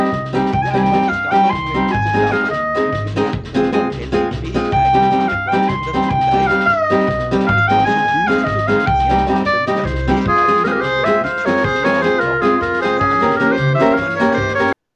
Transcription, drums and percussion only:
0.04 snare soft
0.12 kick medium
0.12 snare soft
0.25 snare soft
0.35 snare soft
0.45 snare soft
0.53 kick loud
0.64 snare soft
0.75 snare soft
0.85 snare soft
0.93 snare soft
1.02 snare soft
1.12 snare soft
1.34 snare soft
1.44 snare soft
1.53 kick medium
1.53 snare soft
1.65 snare soft
1.87 snare soft
1.95 kick medium
2.05 snare soft
2.17 snare soft
2.26 snare soft
2.34 snare soft
2.44 snare soft
2.52 snare soft
2.76 snare soft
2.92 kick medium
2.92 snare soft
3.06 snare soft
3.16 snare soft
3.25 snare soft
3.33 kick loud
3.44 snare soft
3.53 snare soft
3.63 snare soft
3.72 snare soft
3.91 snare soft
4.01 snare soft
4.13 snare soft
4.31 snare soft
4.44 snare soft
4.55 snare soft
4.63 snare soft
4.72 kick loud
4.84 snare soft
4.93 snare soft
5.01 snare soft
5.11 snare soft
5.19 snare soft
5.28 snare soft
5.52 snare soft
5.62 snare soft
5.68 kick medium
5.68 snare soft
5.82 snare soft
5.93 snare soft
6.02 snare soft
6.11 kick medium
6.20 snare soft
6.30 snare soft
6.41 snare soft
6.49 snare soft
6.60 snare soft
6.69 snare soft
6.90 snare soft
6.99 snare soft
7.08 kick medium
7.08 snare soft
7.19 snare soft
7.31 snare soft
7.40 snare soft
7.49 kick loud
7.69 snare soft
7.78 snare soft
7.89 snare soft
7.97 snare soft
8.07 snare soft
8.30 snare soft
8.37 snare soft
8.47 kick medium
8.47 snare soft
8.58 snare soft
8.69 snare soft
8.79 snare soft
8.87 kick loud
8.99 snare soft
9.09 snare soft
9.17 snare soft
9.26 snare soft
9.35 snare soft
9.44 snare soft
9.66 snare soft
9.75 snare soft
9.85 kick medium
9.85 snare soft
9.95 snare soft
10.07 snare soft
10.16 snare soft
10.26 kick loud
10.37 snare soft
10.47 snare soft
10.56 snare soft
10.64 snare soft
10.82 snare soft
11.05 snare soft
11.25 snare soft
11.37 snare soft
11.47 snare soft
11.56 snare soft
11.64 kick medium
11.75 snare soft
11.85 snare soft
11.93 snare soft
12.03 snare soft
12.20 snare soft
12.43 snare soft
12.61 snare soft
12.73 snare soft
12.83 snare soft
13.01 kick medium
13.10 snare soft
13.21 snare soft
13.30 snare soft
13.40 snare soft
13.56 snare soft
13.79 snare soft
13.97 snare soft
14.09 snare soft
14.20 snare soft
14.31 snare soft
14.38 kick medium
14.48 snare soft
14.59 snare soft
14.66 snare soft

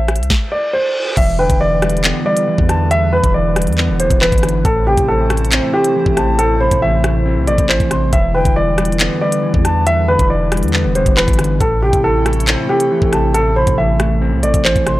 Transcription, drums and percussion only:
0.08 cross-stick loud
0.08 closed hi-hat medium
0.16 closed hi-hat medium
0.23 closed hi-hat medium
0.30 kick loud
0.30 snare medium
1.17 kick loud
1.17 closed hi-hat medium
1.17 crash loud
1.50 kick medium
1.50 closed hi-hat medium
1.82 cross-stick loud
1.82 closed hi-hat medium
1.90 closed hi-hat medium
1.97 closed hi-hat medium
2.04 clap loud
2.04 closed hi-hat medium
2.37 closed hi-hat medium
2.58 kick medium
2.69 cross-stick medium
2.69 closed hi-hat medium
2.91 closed hi-hat medium
3.24 kick medium
3.24 closed hi-hat medium
3.56 cross-stick medium
3.56 closed hi-hat medium
3.62 closed hi-hat medium
3.67 closed hi-hat medium
3.73 closed hi-hat soft
3.78 clap medium
4.00 closed hi-hat medium
4.10 kick loud
4.10 closed hi-hat medium
4.21 clap loud
4.32 kick medium
4.32 closed hi-hat medium
4.38 closed hi-hat medium
4.43 cross-stick medium
4.43 closed hi-hat medium
4.49 closed hi-hat medium
4.65 kick loud
4.65 closed hi-hat medium
4.97 kick medium
4.97 closed hi-hat medium
5.30 cross-stick medium
5.30 closed hi-hat medium
5.37 closed hi-hat medium
5.45 closed hi-hat medium
5.52 clap loud
5.52 closed hi-hat medium
5.84 closed hi-hat medium
6.06 kick medium
6.17 cross-stick medium
6.17 closed hi-hat medium
6.39 closed hi-hat medium
6.71 kick medium
6.71 closed hi-hat medium
7.04 cross-stick loud
7.04 closed hi-hat medium
7.47 closed hi-hat medium
7.58 kick loud
7.58 closed hi-hat medium
7.69 clap loud
7.80 kick medium
7.80 closed hi-hat soft
7.91 cross-stick medium
7.91 closed hi-hat medium
8.13 kick loud
8.13 closed hi-hat medium
8.45 kick medium
8.45 closed hi-hat medium
8.78 cross-stick loud
8.78 closed hi-hat medium
8.85 closed hi-hat medium
8.92 closed hi-hat medium
9.00 clap loud
9.00 closed hi-hat medium
9.32 closed hi-hat medium
9.54 kick medium
9.65 cross-stick medium
9.65 closed hi-hat medium
9.87 closed hi-hat medium
10.19 kick medium
10.19 closed hi-hat medium
10.52 cross-stick loud
10.52 closed hi-hat medium
10.57 closed hi-hat medium
10.63 closed hi-hat medium
10.68 closed hi-hat soft
10.74 clap medium
10.95 closed hi-hat medium
11.06 kick loud
11.06 closed hi-hat medium
11.17 clap loud
11.28 kick medium
11.28 closed hi-hat medium
11.33 closed hi-hat medium
11.39 cross-stick medium
11.39 closed hi-hat medium
11.44 closed hi-hat medium
11.60 kick loud
11.60 closed hi-hat medium
11.93 kick medium
11.93 closed hi-hat medium
12.26 cross-stick loud
12.26 closed hi-hat medium
12.33 closed hi-hat medium
12.40 closed hi-hat medium
12.47 clap loud
12.47 closed hi-hat medium
12.80 closed hi-hat medium
13.02 kick medium
13.13 cross-stick medium
13.13 closed hi-hat medium
13.34 closed hi-hat medium
13.67 kick medium
13.67 closed hi-hat medium
14.00 cross-stick loud
14.00 closed hi-hat medium
14.43 closed hi-hat medium
14.54 kick loud
14.54 closed hi-hat medium
14.65 clap loud
14.76 kick medium
14.76 closed hi-hat soft
14.87 cross-stick medium
14.87 closed hi-hat medium

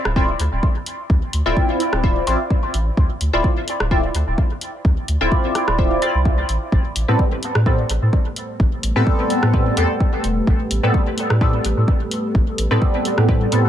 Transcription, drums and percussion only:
0.05 cross-stick medium
0.16 kick loud
0.40 closed hi-hat medium
0.63 kick loud
0.86 closed hi-hat medium
1.10 kick loud
1.33 closed hi-hat medium
1.57 kick loud
1.80 closed hi-hat medium
1.93 cross-stick medium
2.04 kick loud
2.27 closed hi-hat medium
2.50 kick loud
2.74 closed hi-hat medium
2.97 kick loud
3.21 closed hi-hat medium
3.44 kick loud
3.68 closed hi-hat medium
3.80 cross-stick medium
3.91 kick loud
4.15 closed hi-hat medium
4.38 kick loud
4.61 closed hi-hat medium
4.85 kick loud
5.08 closed hi-hat medium
5.32 kick loud
5.55 cross-stick medium
5.55 closed hi-hat medium
5.68 cross-stick medium
5.79 kick loud
6.02 closed hi-hat medium
6.25 kick loud
6.49 closed hi-hat medium
6.72 kick loud
6.96 closed hi-hat medium
7.19 kick loud
7.43 closed hi-hat medium
7.55 cross-stick medium
7.66 kick loud
7.90 closed hi-hat medium
8.13 kick loud
8.36 closed hi-hat medium
8.60 kick loud
8.83 closed hi-hat medium
9.07 kick loud
9.30 closed hi-hat medium
9.43 cross-stick medium
9.54 kick loud
9.77 closed hi-hat medium
10.00 kick loud
10.24 closed hi-hat medium
10.47 kick loud
10.71 closed hi-hat medium
10.94 kick loud
11.18 closed hi-hat medium
11.30 cross-stick medium
11.41 kick loud
11.65 closed hi-hat medium
11.88 kick loud
12.11 closed hi-hat medium
12.35 kick loud
12.58 closed hi-hat medium
12.82 kick loud
13.05 closed hi-hat medium
13.18 cross-stick medium
13.29 kick loud
13.52 closed hi-hat medium

